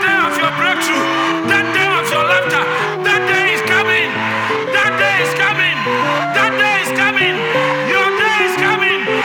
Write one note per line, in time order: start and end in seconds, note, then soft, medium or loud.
0.07 0.35 G3 medium
0.07 0.25 E4 medium
0.07 0.35 F#4 medium
0.07 0.35 G4 medium
0.24 0.41 D4 medium
0.42 0.55 D3 medium
0.42 0.55 D4 medium
0.42 0.77 D4 medium
0.42 0.56 D5 medium
0.58 0.86 G3 medium
0.58 0.86 F#4 medium
0.58 0.87 G4 medium
0.76 1.79 E4 medium
0.93 1.20 C#3 medium
0.93 1.20 C#4 medium
0.93 1.21 C#5 medium
1.27 1.40 E3 medium
1.27 1.41 E4 medium
1.27 1.41 G#4 medium
1.44 1.71 A#2 medium
1.44 1.71 A#3 medium
1.44 1.72 A#4 medium
1.78 2.05 D3 medium
1.78 2.05 D4 medium
1.78 2.06 E4 medium
1.78 1.96 G4 medium
1.95 2.11 A#4 medium
2.11 2.39 B2 medium
2.11 2.40 B3 medium
2.11 2.40 B4 medium
2.11 2.27 D5 medium
2.28 2.46 C#5 loud
2.45 2.73 D#3 medium
2.45 2.73 D#4 medium
2.45 2.74 F#4 medium
2.45 2.81 B4 medium
2.79 3.07 D#3 medium
2.79 3.07 D#4 medium
2.79 3.07 F#4 medium
2.79 2.98 G#4 medium
2.96 3.12 F#4 medium
3.13 3.27 B2 medium
3.13 3.27 B3 medium
3.13 3.49 F#4 medium
3.13 3.27 B4 medium
3.31 3.58 D#3 medium
3.31 3.59 D#4 medium
3.31 3.59 F#4 medium
3.47 4.22 A4 medium
3.64 3.92 A2 medium
3.64 3.92 A3 medium
3.64 3.92 A4 medium
3.98 4.12 C3 medium
3.98 4.12 C4 medium
3.98 4.12 E4 medium
4.15 4.43 A2 medium
4.15 4.43 A3 medium
4.15 4.43 A4 medium
4.49 4.77 C3 medium
4.49 4.77 C4 medium
4.49 4.77 D4 medium
4.49 4.65 A4 medium
4.67 4.86 C5 medium
4.83 5.11 B2 medium
4.83 5.11 B3 medium
4.83 5.11 B4 medium
4.83 5.00 E5 medium
5.01 5.08 D5 medium
5.17 5.45 D3 medium
5.17 5.45 D4 medium
5.17 5.45 E4 medium
5.17 5.50 B4 medium
5.51 5.78 D3 medium
5.51 5.79 D4 medium
5.51 5.79 E4 medium
5.85 5.99 B2 medium
5.85 5.99 B3 medium
5.85 5.99 B4 medium
5.85 6.04 B4 medium
6.02 6.30 D3 medium
6.02 6.30 D4 medium
6.02 6.30 E4 medium
6.02 6.21 D5 medium
6.20 6.37 F5 loud
6.36 6.63 C3 medium
6.36 6.64 C4 medium
6.36 6.64 C5 medium
6.36 6.52 E5 loud
6.52 6.84 C5 medium
6.70 6.84 E3 medium
6.70 6.84 E4 medium
6.70 6.84 G4 medium
6.86 7.14 C3 medium
6.86 7.14 C4 medium
6.86 7.14 C5 medium
7.20 7.48 D#3 medium
7.20 7.48 D#4 medium
7.20 7.48 F#4 medium
7.20 7.39 F#4 medium
7.37 7.54 A#4 loud
7.54 7.82 D3 medium
7.54 7.82 D4 medium
7.54 7.91 C5 loud
7.54 7.83 D5 medium
7.88 8.16 G3 medium
7.88 8.16 F#4 medium
7.88 8.16 G4 medium
7.88 8.05 B4 loud
8.06 8.19 G4 medium
8.17 8.30 A4 medium
8.22 8.50 G3 medium
8.22 8.50 F#4 medium
8.22 8.50 G4 medium
8.28 8.39 G4 medium
8.40 8.55 F#4 loud
8.56 8.70 D3 medium
8.56 8.70 D4 medium
8.56 8.88 F#4 medium
8.56 8.70 D5 medium
8.72 9.00 G3 medium
8.72 9.01 F#4 medium
8.72 9.01 G4 medium
8.90 8.98 G4 medium
9.06 9.21 C3 medium
9.06 9.21 C4 medium
9.06 9.21 A4 medium
9.06 9.21 C5 medium